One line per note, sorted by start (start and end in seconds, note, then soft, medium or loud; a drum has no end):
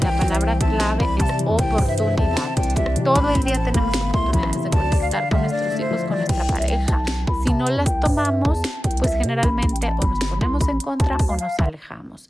0.02 0.21 C2 loud
0.02 1.00 E3 loud
0.02 0.57 C5 loud
0.02 0.29 G5 loud
0.02 kick loud
0.02 closed hi-hat loud
0.21 0.59 C2 loud
0.21 kick loud
0.21 closed hi-hat soft
0.21 open hi-hat medium
0.28 0.40 E5 medium
0.28 closed hi-hat medium
0.35 closed hi-hat medium
0.41 0.59 G5 medium
0.41 closed hi-hat medium
0.60 0.98 B1 loud
0.60 0.98 C4 loud
0.60 0.97 E5 medium
0.60 0.97 A5 medium
0.60 kick medium
0.60 closed hi-hat medium
0.80 1.78 C5 medium
0.80 finger snap medium
0.80 snare loud
0.80 closed hi-hat medium
1.00 1.19 C2 loud
1.00 1.98 C4 medium
1.00 1.55 D5 medium
1.00 1.17 B5 medium
1.00 kick loud
1.19 1.50 C3 loud
1.19 2.17 G3 medium
1.19 1.37 A5 medium
1.19 kick medium
1.19 closed hi-hat medium
1.29 cross-stick medium
1.39 2.37 E3 medium
1.39 closed hi-hat medium
1.49 1.58 E2 loud
1.59 1.78 C2 loud
1.59 2.57 C3 medium
1.59 2.14 C5 loud
1.59 1.86 G5 loud
1.59 kick loud
1.59 closed hi-hat loud
1.78 2.16 G2 loud
1.78 kick loud
1.78 open hi-hat medium
1.88 1.97 E5 medium
1.98 2.16 E5 medium
1.98 closed hi-hat medium
2.18 2.36 E2 loud
2.18 2.55 C4 medium
2.18 2.55 E5 medium
2.18 2.55 A5 medium
2.18 kick medium
2.37 3.15 C5 medium
2.37 finger snap medium
2.37 snare loud
2.37 closed hi-hat medium
2.57 2.76 C2 loud
2.57 3.15 C4 medium
2.57 3.12 D5 medium
2.57 2.74 G5 medium
2.57 kick loud
2.57 closed hi-hat medium
2.63 closed hi-hat medium
2.70 closed hi-hat soft
2.76 2.98 C2 loud
2.76 3.16 G3 medium
2.76 2.94 E5 medium
2.76 kick medium
2.76 closed hi-hat medium
2.86 cross-stick medium
2.96 3.15 C3 loud
2.96 3.16 E3 medium
2.96 closed hi-hat medium
3.15 3.34 A1 loud
3.15 4.14 A2 medium
3.15 3.71 C5 loud
3.15 3.43 B5 loud
3.15 kick loud
3.15 closed hi-hat medium
3.35 3.73 A1 loud
3.35 kick loud
3.35 closed hi-hat soft
3.35 open hi-hat medium
3.42 3.54 G5 medium
3.42 closed hi-hat medium
3.48 closed hi-hat medium
3.54 3.72 A5 medium
3.54 closed hi-hat medium
3.74 4.12 G1 loud
3.74 4.12 A3 loud
3.74 4.11 F5 medium
3.74 4.11 B5 medium
3.74 kick medium
3.74 closed hi-hat medium
3.94 4.73 B3 medium
3.94 finger snap medium
3.94 snare loud
3.94 closed hi-hat medium
4.13 4.33 C2 loud
4.13 4.72 A3 medium
4.13 4.69 E5 medium
4.13 4.31 C6 medium
4.13 kick medium
4.33 4.52 A1 loud
4.33 4.73 E3 loud
4.33 4.51 B5 medium
4.33 kick medium
4.33 closed hi-hat medium
4.43 cross-stick medium
4.53 4.73 C3 medium
4.53 closed hi-hat medium
4.72 4.91 D2 loud
4.72 5.71 D3 medium
4.72 5.28 D5 loud
4.72 5.00 A5 loud
4.72 kick loud
4.72 closed hi-hat loud
4.92 5.11 D2 loud
4.92 kick loud
4.92 open hi-hat medium
5.02 5.11 F5 medium
5.11 5.29 F5 medium
5.11 closed hi-hat medium
5.31 5.50 D3 loud
5.31 5.70 A3 loud
5.31 5.49 E5 medium
5.31 5.68 F5 medium
5.31 kick medium
5.51 6.29 D4 medium
5.51 5.78 D5 medium
5.70 6.30 A3 medium
5.70 6.25 E5 medium
5.80 6.08 C5 medium
5.91 6.30 F3 loud
6.10 6.29 E3 medium
6.10 6.27 D5 medium
6.29 6.48 C2 loud
6.29 6.57 G5 loud
6.29 kick loud
6.29 closed hi-hat medium
6.29 crash medium
6.49 6.87 C2 loud
6.49 kick loud
6.49 closed hi-hat soft
6.49 open hi-hat medium
6.55 6.67 E5 medium
6.55 closed hi-hat medium
6.62 closed hi-hat medium
6.68 6.86 G5 medium
6.68 closed hi-hat medium
6.88 7.26 B1 loud
6.88 7.25 A5 medium
6.88 kick medium
6.88 closed hi-hat medium
7.07 finger snap medium
7.07 snare loud
7.07 closed hi-hat medium
7.27 7.46 C2 loud
7.27 7.45 B5 medium
7.27 kick medium
7.47 7.78 C3 loud
7.47 7.64 A5 medium
7.47 kick medium
7.47 closed hi-hat medium
7.67 closed hi-hat medium
7.76 7.86 E2 loud
7.86 8.05 C2 loud
7.86 8.14 G5 loud
7.86 kick loud
7.86 closed hi-hat medium
8.05 8.43 G2 loud
8.05 kick loud
8.05 open hi-hat medium
8.16 8.24 E5 medium
8.25 8.43 E5 medium
8.25 closed hi-hat medium
8.45 8.64 E2 loud
8.45 8.82 A5 medium
8.45 kick medium
8.64 finger snap medium
8.64 snare loud
8.64 closed hi-hat medium
8.84 9.03 C2 loud
8.84 9.02 G5 medium
8.84 kick medium
8.84 closed hi-hat medium
8.91 closed hi-hat medium
8.97 closed hi-hat soft
9.04 9.25 C2 loud
9.04 9.21 E5 medium
9.04 kick medium
9.04 closed hi-hat medium
9.23 9.42 C3 loud
9.23 closed hi-hat medium
9.43 9.62 A1 loud
9.43 9.71 B5 loud
9.43 kick loud
9.43 closed hi-hat medium
9.62 10.00 A1 loud
9.62 kick loud
9.62 closed hi-hat soft
9.62 open hi-hat medium
9.69 9.81 G5 medium
9.69 closed hi-hat medium
9.76 closed hi-hat medium
9.82 10.00 A5 medium
9.82 closed hi-hat medium
10.02 10.39 G1 loud
10.02 10.39 B5 medium
10.02 kick medium
10.02 closed hi-hat medium
10.21 finger snap medium
10.21 snare loud
10.21 closed hi-hat medium
10.41 10.60 C2 loud
10.41 10.59 C6 medium
10.41 kick medium
10.60 10.79 A1 loud
10.60 10.78 B5 medium
10.60 kick medium
10.60 closed hi-hat medium
10.80 closed hi-hat medium
11.00 11.19 D2 loud
11.00 11.28 A5 loud
11.00 kick loud
11.00 closed hi-hat medium
11.19 11.38 D2 loud
11.19 kick loud
11.19 open hi-hat medium
11.29 11.38 F5 medium
11.39 11.57 F5 medium
11.39 closed hi-hat medium
11.59 11.70 D3 loud
11.59 11.70 E5 medium
11.59 kick medium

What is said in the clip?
la palabra clave es oportunidad. Todo el día tenemos oportunidades de conectar con nuestros hijos, con nuestra pareja. Si no las tomamos, pues generalmente o nos ponemos en contra o nos alejamos.